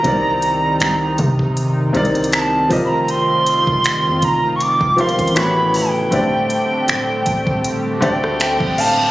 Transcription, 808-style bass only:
X:1
M:4/4
L:1/16
Q:"Swing 16ths" 1/4=79
K:Dphr
V:1 name="808-style bass" clef=bass
C,,4 C,,2 C,4 C,,4 F,,,2- | F,,,3 F,,,2 F,, F,,,3 F,,,2 A,,,3 z2 | D,,,2 z2 D,,,2 D,,,4 D,,3 D,,,3 |]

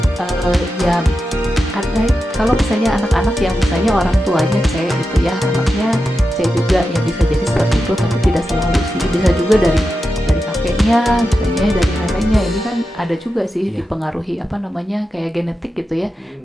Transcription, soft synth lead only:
X:1
M:4/4
L:1/8
Q:1/4=117
K:Gm
V:1 name="Soft synth lead"
d c2 z B B2 z | d c3 B3 z | d c2 z B B2 z | d c2 z B d2 z |
g f2 z e e2 z | d c2 B A3 z | G z6 z |]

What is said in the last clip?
eh ya karena kalau misalnya anak-anak yang misalnya orang tuanya C gitu ya anaknya C juga ya bisa jadi seperti Hmm, itu hmm. tapi tidak selalu sih bisa juga dari dari kakeknya misalnya ya, dari neneknya ini kan ada juga sih Iya. dipengaruhi apa namanya kayak genetik gitu ya Hmm.